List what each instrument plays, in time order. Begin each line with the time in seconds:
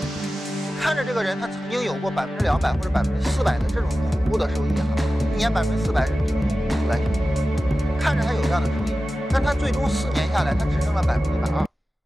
Already playing: synth drone D3 G3, riser
0.02 closed hi-hat, low conga
0.15 high conga
0.24 closed hi-hat
0.45 open hi-hat
2.40 detuned saw bass D2, synth drone D3 A3, synth texture C#5, kick, closed hi-hat, sub drop
2.53 low conga
2.61 closed hi-hat
2.74 kick
2.83 closed hi-hat
2.96 high conga
3.00 detuned saw bass C#2
3.04 closed hi-hat
3.26 detuned saw bass D2, snare, clap, closed hi-hat
3.47 closed hi-hat, low conga
3.61 kick, high conga
3.69 detuned saw bass D2, closed hi-hat
3.91 open hi-hat
4.12 kick, closed hi-hat
4.26 low conga
4.34 detuned saw bass D2, closed hi-hat
4.55 closed hi-hat
4.70 high conga
4.77 snare, closed hi-hat
4.99 detuned saw bass D2, snare, clap, closed hi-hat
5.20 closed hi-hat, low conga
5.34 high conga
5.42 detuned saw bass A1, closed hi-hat
5.63 open hi-hat
5.85 detuned saw bass D2, kick, closed hi-hat
5.98 low conga
6.07 closed hi-hat
6.20 kick
6.28 closed hi-hat
6.42 high conga
6.50 closed hi-hat
6.71 detuned saw bass D2, snare, clap, closed hi-hat
6.92 closed hi-hat, low conga
7.06 kick, high conga
7.14 detuned saw bass D2, closed hi-hat
7.36 open hi-hat
7.58 kick, closed hi-hat
7.71 low conga
7.79 detuned saw bass D2, closed hi-hat
8.01 closed hi-hat
8.13 high conga
8.22 snare, closed hi-hat
8.44 detuned saw bass D2, snare, clap, closed hi-hat
8.65 closed hi-hat, low conga
8.79 kick, high conga
8.87 closed hi-hat
9.09 open hi-hat
9.30 detuned saw bass D2, synth drone E3, kick, closed hi-hat
9.43 low conga
9.52 closed hi-hat
9.65 kick
9.73 closed hi-hat
9.86 detuned saw bass C#2, high conga
9.95 closed hi-hat
10.17 detuned saw bass D2, snare, clap, closed hi-hat
10.38 closed hi-hat, low conga
10.51 kick, high conga
10.60 detuned saw bass D2, closed hi-hat
10.81 open hi-hat
11.03 kick, closed hi-hat
11.16 low conga
11.25 detuned saw bass D2, closed hi-hat
11.46 closed hi-hat
11.60 high conga